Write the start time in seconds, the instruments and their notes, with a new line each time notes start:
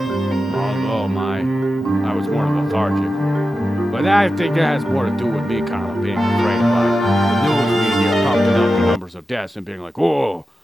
Already playing: violin C5
0.10 cello G2, marimba G4
0.31 marimba C4, violin A#4
0.53 cello C3, marimba G4
0.76 marimba C4
0.97 cello G2
1.19 marimba G4
1.40 cello C3, marimba C4
1.62 marimba G4
1.84 cello G2, accordion A3 A#3 G4, marimba D4
2.27 cello D3, marimba A4
2.49 marimba D4
2.70 cello G2, marimba A4
2.91 marimba D4
3.13 cello D3
3.35 marimba G4
3.56 cello G2, marimba A#3
3.78 marimba F4
3.98 cello G2, accordion G3 D4 A#4, marimba D4
4.43 cello D3, marimba G4
4.64 marimba A#3
4.84 cello G2, marimba G4
5.07 marimba A#3
5.28 cello D3
5.50 cello D2, marimba G4
5.71 cello F2, marimba A#3
5.94 cello G2, marimba F4
6.14 cello G2, accordion G3 A#3 D4 F4 A4, marimba A#3, viola F4, violin A4
6.38 marimba F4, violin A#4
6.59 cello A#2, marimba A#3, violin D5
6.83 marimba F4
7.03 cello G2, violin G5
7.26 marimba A#3
7.47 cello A#2, viola A4, violin F5
7.68 marimba F4, violin F5
7.91 cello G2, marimba D4
8.12 marimba G4, violin D#5
8.33 cello G2, marimba A#3, accordion A#3 G4, viola A#4, violin D5
8.56 marimba F4, violin C5
8.78 cello F2, marimba A#3